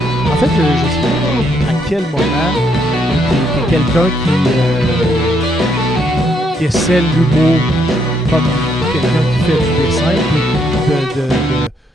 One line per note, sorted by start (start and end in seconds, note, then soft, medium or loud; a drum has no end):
0.00 0.23 B1 medium
0.00 0.18 B2 medium
0.00 0.15 B3 medium
0.00 0.16 D4 medium
0.00 0.16 F#4 medium
0.00 0.16 B4 medium
0.00 0.32 B4 medium
0.25 0.44 F2 loud
0.25 0.45 F3 loud
0.25 0.41 B3 medium
0.25 0.40 D4 medium
0.25 0.41 F#4 medium
0.25 0.41 B4 medium
0.25 kick loud
0.25 open hi-hat medium
0.32 0.43 A4 medium
0.46 0.99 E2 medium
0.46 1.02 E3 loud
0.46 0.73 B3 medium
0.46 0.73 D4 medium
0.46 0.73 F#4 medium
0.46 0.62 A4 medium
0.46 0.73 A4 medium
0.46 kick loud
0.46 open hi-hat medium
0.62 0.82 F#4 medium
0.83 0.98 B3 medium
0.83 0.98 D4 medium
0.83 1.39 D4 medium
0.83 0.98 F#4 medium
0.83 0.98 B4 medium
0.83 open hi-hat soft
1.03 1.38 B1 medium
1.03 1.39 B2 loud
1.03 1.30 B3 medium
1.03 1.29 D4 medium
1.03 1.30 F#4 medium
1.03 1.30 B4 medium
1.03 snare loud
1.03 open hi-hat medium
1.23 snare soft
1.41 1.59 D2 medium
1.41 1.60 D3 medium
1.41 1.55 B3 medium
1.41 1.56 D4 medium
1.41 1.56 F#4 medium
1.41 1.56 B4 medium
1.41 kick medium
1.41 open hi-hat soft
1.61 1.87 B3 loud
1.61 1.87 D4 loud
1.61 1.88 F#4 loud
1.61 1.88 B4 loud
1.61 kick loud
1.61 open hi-hat medium
1.98 2.12 B3 medium
1.98 2.12 D4 medium
1.98 2.12 F#4 medium
1.98 2.12 B4 medium
1.98 open hi-hat soft
2.16 2.51 D2 medium
2.16 2.53 D3 medium
2.16 2.43 B3 medium
2.16 2.44 D4 medium
2.16 2.44 F#4 medium
2.16 2.59 B4 medium
2.16 2.44 B4 medium
2.16 snare loud
2.16 open hi-hat medium
2.54 2.73 B1 medium
2.54 2.71 B2 medium
2.54 2.68 B3 medium
2.54 2.69 D4 medium
2.54 2.69 F#4 medium
2.54 2.69 B4 medium
2.54 open hi-hat soft
2.59 2.73 A4 medium
2.74 3.09 B1 medium
2.74 3.10 B2 loud
2.74 3.01 B3 medium
2.74 3.01 D4 medium
2.74 3.01 F#4 medium
2.74 2.94 A4 medium
2.74 3.02 B4 loud
2.74 kick loud
2.74 open hi-hat medium
2.94 3.12 F#4 medium
3.09 3.30 E2 medium
3.09 3.31 E3 medium
3.09 3.26 B3 medium
3.09 3.66 D4 medium
3.09 3.26 D4 medium
3.09 3.26 F#4 medium
3.09 3.27 B4 medium
3.09 kick loud
3.09 open hi-hat soft
3.30 3.66 B1 medium
3.30 3.62 B2 medium
3.30 3.58 B3 medium
3.30 3.58 D4 medium
3.30 3.58 F#4 medium
3.30 3.59 B4 medium
3.30 snare loud
3.30 open hi-hat medium
3.68 3.87 B1 medium
3.68 3.87 B2 loud
3.68 3.82 B3 medium
3.68 3.83 D4 medium
3.68 3.83 F#4 medium
3.68 3.83 B4 medium
3.68 kick medium
3.68 open hi-hat soft
3.86 4.23 B1 medium
3.86 4.24 B2 medium
3.86 4.14 B3 loud
3.86 4.14 D4 loud
3.86 4.15 F#4 medium
3.86 4.15 B4 loud
3.86 kick loud
3.86 open hi-hat medium
4.24 4.44 F#2 medium
4.24 4.45 F#3 medium
4.24 4.39 B3 medium
4.24 4.40 D4 medium
4.24 4.39 F#4 medium
4.24 4.40 B4 medium
4.24 5.05 B4 medium
4.24 open hi-hat soft
4.45 4.80 B1 medium
4.45 4.75 B2 medium
4.45 4.72 B3 medium
4.45 4.72 D4 medium
4.45 4.73 F#4 medium
4.45 4.73 B4 medium
4.45 snare loud
4.45 open hi-hat medium
4.80 5.01 F2 medium
4.80 4.96 B3 medium
4.80 4.96 D4 medium
4.80 4.97 F#4 medium
4.80 4.97 B4 medium
4.80 kick medium
4.80 open hi-hat soft
4.84 5.03 F3 loud
5.00 5.56 E2 medium
5.00 5.28 B3 loud
5.00 5.28 D4 loud
5.00 5.29 F#4 loud
5.00 5.28 B4 loud
5.00 kick medium
5.00 open hi-hat medium
5.04 5.60 E3 loud
5.04 5.38 A4 medium
5.38 5.53 B3 medium
5.38 5.54 D4 medium
5.38 5.54 F#4 medium
5.38 5.54 B4 medium
5.38 open hi-hat soft
5.43 5.61 D5 medium
5.58 5.94 B1 medium
5.58 5.85 B3 medium
5.58 5.85 D4 medium
5.58 5.85 F#4 medium
5.58 5.86 B4 medium
5.58 5.77 B4 medium
5.58 snare medium
5.58 open hi-hat medium
5.62 5.97 B2 medium
5.78 5.97 A4 medium
5.96 6.16 D2 medium
5.96 6.16 D3 loud
5.96 6.11 B3 medium
5.96 6.11 D4 medium
5.96 6.52 F#4 medium
5.96 6.12 F#4 medium
5.96 6.12 B4 medium
5.96 kick medium
5.96 open hi-hat soft
6.16 6.43 B3 medium
6.16 6.43 D4 medium
6.16 6.43 F#4 medium
6.16 6.44 B4 loud
6.16 kick loud
6.16 open hi-hat medium
6.52 6.67 B3 medium
6.52 6.68 D4 medium
6.52 6.68 F#4 medium
6.52 6.69 B4 medium
6.52 open hi-hat soft
6.74 7.08 D2 medium
6.74 7.11 D3 medium
6.74 7.00 B3 medium
6.74 7.01 D4 medium
6.74 7.01 F#4 medium
6.74 7.01 C#5 medium
6.74 snare loud
6.74 open hi-hat medium
7.10 7.30 B1 medium
7.10 7.28 B2 medium
7.10 7.25 B3 medium
7.10 7.26 D4 medium
7.10 7.25 F#4 medium
7.10 7.26 B4 medium
7.10 open hi-hat soft
7.29 7.66 B1 medium
7.29 7.56 B3 loud
7.29 7.57 D4 loud
7.29 7.58 F#4 medium
7.29 7.58 B4 loud
7.29 kick loud
7.29 open hi-hat medium
7.33 7.68 B2 medium
7.68 7.87 E2 medium
7.68 7.89 E3 medium
7.68 7.82 B3 medium
7.68 7.82 D4 medium
7.68 7.83 F#4 medium
7.68 7.83 B4 medium
7.68 kick loud
7.68 open hi-hat soft
7.87 8.22 B1 medium
7.87 8.19 B2 medium
7.87 8.15 B3 medium
7.87 8.15 D4 medium
7.87 8.16 F#4 medium
7.87 8.15 B4 medium
7.87 8.23 B5 medium
7.87 snare loud
7.87 open hi-hat medium
8.25 8.44 B1 medium
8.25 8.46 B2 medium
8.25 8.40 B3 medium
8.25 8.41 D4 medium
8.25 8.41 F#4 medium
8.25 8.41 B4 medium
8.25 8.45 F#5 medium
8.25 kick medium
8.25 open hi-hat soft
8.45 8.79 B1 medium
8.45 8.82 B2 loud
8.45 8.72 B3 loud
8.45 8.72 D4 loud
8.45 8.73 F#4 loud
8.45 8.73 B4 loud
8.45 kick loud
8.45 open hi-hat medium
8.80 8.99 F#2 medium
8.80 8.96 B3 medium
8.80 8.97 D4 medium
8.80 8.97 F#4 medium
8.80 9.61 B4 loud
8.80 8.97 B4 medium
8.80 open hi-hat soft
8.84 9.02 F#3 medium
9.00 9.35 B1 medium
9.00 9.33 B2 medium
9.00 9.29 B3 medium
9.00 9.29 D4 medium
9.00 9.29 F#4 medium
9.00 snare loud
9.00 open hi-hat medium
9.04 9.30 B4 medium
9.39 9.58 F2 medium
9.39 9.59 F3 loud
9.39 9.55 B3 medium
9.39 9.55 D4 medium
9.39 9.55 F#4 medium
9.39 9.55 C#5 medium
9.39 kick medium
9.39 open hi-hat soft
9.59 10.12 E2 medium
9.59 10.16 E3 loud
9.59 9.87 B3 loud
9.59 9.87 D4 medium
9.59 9.87 F#4 medium
9.59 9.93 A4 loud
9.59 9.88 B4 loud
9.59 kick loud
9.59 open hi-hat medium
9.96 10.11 B3 medium
9.96 10.11 D4 medium
9.96 10.11 F#4 medium
9.96 10.11 B4 medium
9.96 10.15 D5 medium
9.96 open hi-hat soft
10.15 10.50 B1 medium
10.15 10.53 B2 medium
10.15 10.42 B3 medium
10.15 10.43 D4 medium
10.15 10.43 F#4 medium
10.15 10.34 B4 medium
10.15 10.43 B4 medium
10.15 snare loud
10.15 open hi-hat medium
10.35 10.55 A4 medium
10.52 10.72 D2 medium
10.52 10.73 D3 loud
10.52 10.67 B3 medium
10.52 10.67 D4 medium
10.52 10.68 F#4 medium
10.52 11.10 F#4 medium
10.52 10.68 A4 medium
10.52 kick loud
10.52 open hi-hat soft
10.71 10.99 B3 medium
10.71 10.99 D4 medium
10.71 10.99 F#4 medium
10.71 10.99 B4 medium
10.71 kick loud
10.71 open hi-hat medium
11.09 11.24 B3 medium
11.09 11.25 D4 medium
11.09 11.25 F#4 medium
11.09 11.25 B4 medium
11.09 open hi-hat soft
11.29 11.64 D2 medium
11.29 11.66 D3 loud
11.29 11.57 B3 medium
11.29 11.57 D4 medium
11.29 11.57 F#4 medium
11.29 11.57 B4 medium
11.29 snare loud
11.29 open hi-hat medium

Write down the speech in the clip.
Beaucoup. En fait, beaucoup. je ne sais pas à quel moment tu es, quelqu'un qui, euh, qui essaie l'humour comme quelqu'un qui fait du dessin, puis de, de, de